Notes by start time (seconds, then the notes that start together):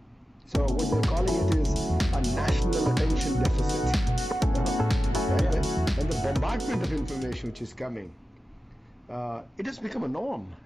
0.54 A1 A3 B3 C#4 E4 F#4 G#4 A4 F#5 G#5, kick, closed hi-hat
0.68 closed hi-hat
0.79 open hi-hat, tambourine
0.92 A2 C#4 G#4 B4, tambourine
1.03 kick, snare, closed hi-hat
1.17 A1, closed hi-hat
1.27 F#3 A3 C#4 E4 F#4 A4 G#5, muted fingered electric bass stroke, open hi-hat
1.41 F#2, tambourine
1.52 muted fingered electric bass stroke, kick, closed hi-hat, tambourine, low conga
1.64 C#2, closed hi-hat, tambourine, high conga
1.76 open hi-hat, tambourine
1.89 E2, tambourine
2.00 E2, kick, snare, closed hi-hat
2.13 closed hi-hat, low conga
2.24 F#1, open hi-hat, tambourine
2.37 muted clean electric guitar stroke
2.48 B1 F#3 B3 C#4 D#4 A4 B4, kick, closed hi-hat
2.62 closed hi-hat
2.73 open hi-hat, tambourine
2.86 B2 D#4 A4 B4
2.97 kick, snare, closed hi-hat
3.10 B1, closed hi-hat
3.20 muted fingered electric bass stroke, open hi-hat, tambourine
3.34 B1, tambourine
3.45 D#4 A4 B4, kick, closed hi-hat, tambourine, low conga
3.58 closed hi-hat, tambourine, high conga
3.69 open hi-hat, tambourine
3.83 B1
3.94 kick, snare, closed hi-hat
4.07 B2, closed hi-hat, low conga
4.18 open hi-hat, tambourine
4.31 muted clean electric guitar stroke, tambourine
4.41 A1 A3 B3 C#4 E4 G#4 A4 G#5, kick, closed hi-hat
4.55 closed hi-hat
4.66 open hi-hat, tambourine
4.79 A2 C#4 G#4 A4
4.91 kick, snare, closed hi-hat
5.04 A1, closed hi-hat
5.14 F#3 A3 C#4 E4 F#4 A4 G#5, muted fingered electric bass stroke, open hi-hat, tambourine
5.28 F#2, tambourine
5.39 muted fingered electric bass stroke, kick, closed hi-hat, tambourine, low conga
5.52 C#2, closed hi-hat, tambourine, high conga
5.63 open hi-hat, tambourine
5.76 E2, tambourine
5.87 E2, kick, snare, closed hi-hat
6.01 closed hi-hat, low conga
6.11 F#1, open hi-hat, tambourine
6.24 muted clean electric guitar stroke, tambourine
6.35 B1 F#3 B3 C#4 D#4 A4 B4, kick, closed hi-hat
6.49 closed hi-hat
6.60 open hi-hat, tambourine
6.73 B2 D#4 A4 B4, tambourine
6.84 kick, snare, closed hi-hat
6.97 B1, closed hi-hat
7.08 muted fingered electric bass stroke, open hi-hat, tambourine
7.21 B1, closed hi-hat, tambourine
7.32 F#3 B3 E4 G#4 D#5, kick, closed hi-hat, tambourine, low conga
7.46 muted fingered electric bass stroke, closed hi-hat, tambourine, high conga
7.57 E2, open hi-hat, tambourine
7.70 E1, tambourine
7.81 kick, snare, closed hi-hat
7.94 closed hi-hat, tambourine, low conga
8.05 open hi-hat, tambourine
8.18 muted clean electric guitar stroke, tambourine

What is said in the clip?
So what they're calling it is a national attention deficit, you know, and yeah. the and the bombardment of information which is coming. Uh, it has become a norm.